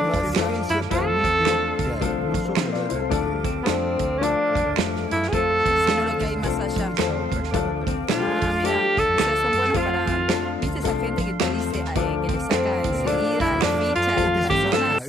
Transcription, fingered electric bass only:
0.13 F2
0.26 D2
0.37 F2
0.70 F#2
0.91 F2
1.24 E2
1.79 D2
2.02 C2
2.34 F3
2.57 F3
2.91 C2
3.12 D2
3.68 F2
4.00 D2
4.56 F2
4.66 D2
4.78 F2
5.11 F#2
5.33 F2
5.66 E2
6.21 D2
6.43 C2
6.77 F3
6.99 E2
7.32 D#2
7.54 D2
8.27 muted fingered electric bass stroke
8.42 F2
8.98 D2
9.08 F2
9.20 D2
9.53 F#2
9.75 F2
10.08 F2
10.63 D2
10.86 C2
11.18 F3
11.41 E2
11.74 D#2
11.95 D2
12.53 F2
12.85 D2
13.40 F2
13.51 D2
13.63 F2
13.96 F#2
14.17 F2
14.51 G2

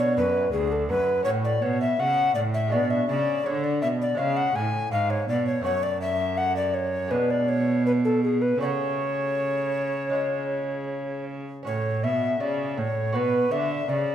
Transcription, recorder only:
0.00 C#5
0.18 B4
0.52 G#4
0.72 A4
0.89 B4
1.25 C#5
1.45 D5
1.62 C#5
1.82 E5
2.00 F#5
2.35 D5
2.54 E5
2.72 D5
2.90 E5
3.09 D5
3.46 C#5
3.64 D5
3.82 E5
4.01 D5
4.18 F5
4.37 F#5
4.56 G#5
4.92 F5
5.10 C#5
5.29 D5
5.47 C#5
5.64 C#5
5.83 D5
6.01 E5
6.38 F#5
6.57 D5
6.74 C#5
7.11 B4
7.30 D5
7.49 C#5
7.86 B4
8.05 A4
8.23 G#4
8.42 B4
8.61 C#5 D5
11.67 C#5
12.04 E5
12.41 D5
12.79 C#5
13.16 B4
13.52 E5
13.89 D5

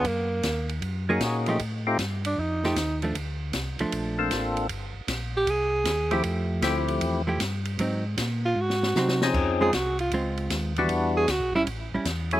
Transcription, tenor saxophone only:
0.07 A#3
2.26 D4
2.40 D#4
5.37 G4
5.50 G#4
8.45 F4
8.61 F#4
9.62 G#4
9.75 F#4
10.01 F4
11.17 G#4
11.31 F#4
11.55 E4

